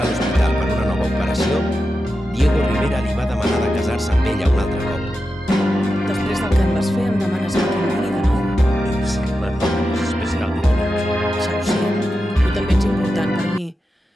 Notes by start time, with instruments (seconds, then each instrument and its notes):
Already playing: tonewheel organ C3 A#3 C4, grand piano D3 A#3 C5 D5 D#5, string section A#4 C5 G5 A#5
0.00 fingered electric bass A#1, grand piano D#3 A#3 D4, tonewheel organ G4, snare, tambourine
0.20 snare
0.33 fingered electric bass C2, grand piano C3 G3 C4 D#4 A#4, tonewheel organ D#3 A#3 D#4 G#4 D5, kick, closed hi-hat
0.68 tonewheel organ A#4, closed hi-hat
1.01 tonewheel organ C5, closed hi-hat
1.36 fingered electric bass D#2, grand piano G3 C4 D#4 F4, tonewheel organ A#4, closed hi-hat
1.40 snare
1.71 tonewheel organ G4, closed hi-hat
2.05 fingered electric bass A#1, tonewheel organ F4, closed hi-hat
2.39 fingered electric bass C2, grand piano C3 G#3 D#4 F4 C5, tonewheel organ F3 G#3 A#3 C4 D#4, kick, closed hi-hat
2.74 closed hi-hat
3.08 closed hi-hat
3.42 fingered electric bass D#2, grand piano G#3 D#4 F4 G4, snare, closed hi-hat
3.50 grand piano G#4
3.77 tonewheel organ F4, closed hi-hat
4.11 fingered electric bass G1, tonewheel organ C4 D#4 G4, kick, closed hi-hat
4.45 fingered electric bass F1, tonewheel organ F3 G#3 D#4, grand piano G#3 D#4 F4 B4, kick, closed hi-hat
4.53 grand piano C5
4.80 tonewheel organ A#4, closed hi-hat
5.13 tonewheel organ C5, closed hi-hat
5.48 fingered electric bass G1, grand piano G2 G3 D4 F4 A#4, tonewheel organ F3 B3 D4 F4 B4, snare, closed hi-hat
5.56 grand piano B4
5.82 tonewheel organ G4, closed hi-hat
6.17 fingered electric bass F1, tonewheel organ F4, closed hi-hat
6.50 fingered electric bass G1, grand piano G2 G3 C4 D#4 C5, tonewheel organ G3 C4 D#4, kick, closed hi-hat
6.86 closed hi-hat
7.21 closed hi-hat
7.54 fingered electric bass G1, grand piano G2 G3 D4 F4 G#4, tonewheel organ F3 B3 D4, snare, closed hi-hat
7.62 grand piano B4
7.89 grand piano F5, closed hi-hat
8.06 grand piano G5
8.23 fingered electric bass B1, grand piano B5, kick, closed hi-hat
8.57 fingered electric bass C2, grand piano C3 A#3 D#4 G4 C5, tonewheel organ D#3 A#3 D5, kick, closed hi-hat
8.92 closed hi-hat
9.26 closed hi-hat
9.60 fingered electric bass E2, tonewheel organ E3 A#3 D4, grand piano E3 A#3 E4 G4 C5, snare, closed hi-hat
9.95 tonewheel organ C5, closed hi-hat
10.21 tonewheel organ A4
10.29 fingered electric bass E2, tonewheel organ A#4, closed hi-hat
10.56 tonewheel organ A#4
10.62 fingered electric bass F2, tonewheel organ F3 G#3 C4 D#4 G#4, grand piano G#3 D#4 F4 C5, kick, closed hi-hat
10.98 closed hi-hat
11.33 closed hi-hat
11.66 fingered electric bass G#2, grand piano G3 D#4 F4 C5, tonewheel organ G#3 D#4 G4 C5, snare, closed hi-hat
11.73 grand piano G#3
12.00 tonewheel organ G#4, closed hi-hat
12.35 fingered electric bass F1, tonewheel organ B3 D4 G4, kick, closed hi-hat
12.68 fingered electric bass G1, grand piano G2 G3 D4 F4 B4, tonewheel organ B2 F3 D4, kick, closed hi-hat
13.03 tonewheel organ B4, closed hi-hat
13.38 tonewheel organ C5, closed hi-hat